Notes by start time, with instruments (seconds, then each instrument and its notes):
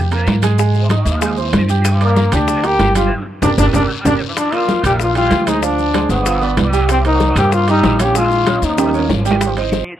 Already playing: upright bass F2
0.11 grand piano A#3 A#4 A#5, high bongo, high conga, high timbale, maracas
0.27 upright bass G#2, high bongo, low bongo, high conga, high timbale, low timbale, short guiro, maracas
0.42 grand piano G#3 G#4 G#5, high conga, high timbale, short guiro, maracas
0.58 grand piano G#3 G#4 G#5, high bongo, high conga, long guiro, maracas
0.74 high bongo, high conga, maracas
0.89 grand piano D#4 D#5 D#6, high bongo, high conga, high timbale, low timbale, short guiro, maracas
1.05 upright bass D#2, high bongo, high conga, short guiro, maracas
1.21 grand piano G#3 G#4 G#5, high bongo, high conga, high timbale, long guiro, maracas
1.37 grand piano C4 C5 C6, high bongo, high conga, maracas
1.53 upright bass G2, high bongo, low bongo, high conga, high timbale, low timbale, short guiro, maracas
1.69 grand piano G4 G5 G6, high conga, short guiro, maracas
1.85 high bongo, high conga, high timbale, long guiro, maracas
2.01 trombone A#3, grand piano D4 D5 D6, high bongo, high conga, high timbale, maracas
2.16 grand piano A#3 A#4 A#5, high bongo, high conga, low timbale, short guiro, maracas
2.32 upright bass D2, trombone D4, grand piano G4 G5 G6, high bongo, high conga, low conga, high timbale, short guiro, maracas
2.48 high bongo, high conga, long guiro, maracas
2.64 grand piano A#3 A#4 A#5, trombone G4, high bongo, high conga, high timbale, maracas
2.79 upright bass G1, high bongo, low bongo, high conga, high timbale, low timbale, short guiro, maracas
2.95 grand piano G3 G4 G5, trombone F4, high conga, high timbale, short guiro, maracas
3.42 upright bass G1, trombone D4, grand piano G4 A#4 D5, low bongo, low conga, high timbale, long guiro, maracas
3.58 upright bass G1, trombone D4, grand piano G4 A#4 D5, low bongo, low conga, high timbale, long guiro, maracas
3.73 upright bass G1, trombone D4, grand piano G4 A#4 D5, low bongo, low conga, high timbale, long guiro, maracas
4.05 upright bass G1, trombone D4, grand piano G4 A#4 D5, low bongo, low conga, high timbale, long guiro, maracas
4.37 trombone D4, high bongo, high conga, high timbale, long guiro, maracas
4.52 grand piano A#3 A#4 D5, trombone F4, high bongo, high conga, high timbale, maracas
4.68 high bongo, high conga, low timbale, short guiro, maracas
4.83 upright bass A#1, grand piano A#3 A#4 D5, trombone G4, high bongo, high conga, low conga, high timbale, short guiro, maracas
4.99 trombone F4, high bongo, high conga, long guiro, maracas
5.15 grand piano G3 G4 G5, trombone F4, high bongo, high conga, high timbale, maracas
5.31 upright bass D2, high bongo, low bongo, high conga, high timbale, low timbale, short guiro, maracas
5.47 grand piano G#3 G#4 C5, trombone D#4, high conga, high timbale, short guiro, maracas
5.62 grand piano F3 F4 F5, trombone D4, high bongo, high conga, long guiro, maracas
5.79 high bongo, high conga, maracas
5.93 grand piano G#3 G#4 C5, high bongo, high conga, high timbale, low timbale, short guiro, maracas
6.09 upright bass G1, trombone B3, high bongo, high conga, short guiro, maracas
6.26 grand piano F3 F4 F5, high bongo, high conga, high timbale, long guiro, maracas
6.41 grand piano B3 B4 D5, high bongo, high conga, maracas
6.57 upright bass C2, high bongo, low bongo, high conga, high timbale, low timbale, short guiro, maracas
6.73 grand piano G3 G4 G5, high conga, short guiro, maracas
6.89 trombone C4, high bongo, high conga, high timbale, long guiro, maracas
7.05 grand piano A#3 A#4 C5, trombone D#4, high bongo, high conga, high timbale, maracas
7.20 high bongo, high conga, low timbale, short guiro, maracas
7.35 upright bass G2, grand piano A#3 A#4 C5, trombone G4, high bongo, high conga, low conga, high timbale, short guiro, maracas
7.52 trombone F4, high bongo, high conga, long guiro, maracas
7.68 grand piano G3 G4 G5, trombone D#4, high bongo, high conga, high timbale, maracas
7.83 upright bass A#1, high bongo, low bongo, high conga, high timbale, low timbale, short guiro, maracas
7.99 grand piano C#4 C#5 F5, trombone G4, high conga, high timbale, short guiro, maracas
8.15 grand piano G#3 G#4 G#5, trombone F4, high bongo, high conga, long guiro, maracas
8.31 high bongo, high conga, maracas
8.47 grand piano C#4 C#5 F5, high bongo, high conga, high timbale, low timbale, short guiro, maracas
8.62 upright bass D#2, trombone D#4, high bongo, high conga, short guiro, maracas
8.78 grand piano G3 G4 G5, high bongo, high conga, high timbale, long guiro, maracas
8.89 high timbale
8.94 grand piano A#3 A#4 C#5, high bongo, high conga, maracas
8.99 high timbale
9.09 upright bass G#1, high bongo, low bongo, high conga, low timbale, short guiro, maracas
9.25 grand piano G3 G4 G5, high conga, short guiro, maracas
9.31 low timbale
9.41 high bongo, high conga, high timbale, long guiro, maracas
9.57 grand piano C4 C5 D#5, high bongo, high conga, high timbale, maracas
9.72 high bongo, high conga, low timbale, short guiro, maracas